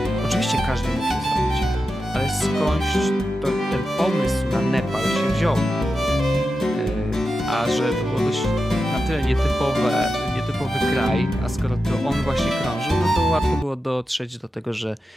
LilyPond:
<<
  \new Staff \with { instrumentName = "Fiddle" } { \time 4/4 \key g \major \tempo 4 = 229 c''8 d''8 fis''8 a''8 g''8 b'8 e''8 a''8 | fis''8 a''8 r8 g''8 fis''8 a'8 d''8 fis''8 | g''8 fis''8 e''8 ees''8 d''8 g''8 r4 | r4. g'8 b'8 d''4 c''8~ |
c''4 r8 g'8 c''8 e''4 cis''8~ | cis''4 r8 g'8 bes'8 d''4 c''8~ | c''4 r2 r8 f''8 | fis''8 d''8 c''8 bes'8 b'8 d'8 fis'8 a'8 |
c''8 d''8 f''8 g''4. r8 d''8~ | d''4 f''8 fis''4 d''4. | f''8 g''4. r2 | r2 e''8 c''8 d''8 e''8 |
fis''8 g''8 a''8 bes''8 a''4 r4 | }
  \new Staff \with { instrumentName = "Steel-string acoustic guitar" } { \time 4/4 \key g \major << { r4 <e a c' e'>4 r4 <e a c' e'>8 <c' e'>8 | r4 <d a d' fis'>4 r2 | r4 <d g b g'>4 r4 <d g b g'>4 | r4 <d g b g'>4 r4 <d g b g'>4 |
r4 <e g c' e'>4 r4 <e g c' e'>4 | r4 <e a cis' e'>4 r2 | r4 <d a d' fis'>8 <d' fis'>8 r4 <d a d' fis'>8 <d' fis'>8 | r4 <d a d' fis'>4 r4 <d a d' fis'>4 |
r4 <e a c' e'>4 r2 | r4 <d a d' fis'>4 r2 | r4 <d g b g'>4 r2 | r4 <e a c' e'>8 <c' e'>8 r4 <e a c' e'>4 |
r4 <d a d' fis'>4 r4 <d a d' fis'>8 <d' fis'>8 | } \\ { a,2 e,2 | d2 b,4 a,4 | g,2 d2 | g,2 d2 |
c2 g,2 | a,2 b,4 cis4 | d2 a,2 | d2 a,2 |
a,2 b,4 c4 | d2 b,4 a,4 | g,2 fis,4 g,4 | a,2 e,2 |
d2 a,2 | } >> }
  \new Staff \with { instrumentName = "Upright bass" } { \clef bass \time 4/4 \key g \major a,,2 e,,2 | d,4 c,4 b,,4 a,,4 | g,,2 d,2 | g,,2 d,2 |
c,2 g,,2 | a,,2 b,,4 cis,4 | d,2 a,,2 | d,2 a,,2 |
a,,2 b,,4 c,4 | d,2 b,,4 a,,4 | g,,4 d,4 c,4 b,,4 | a,,2 e,,2 |
d,4 fis,4 e,4 d,4 | }
>>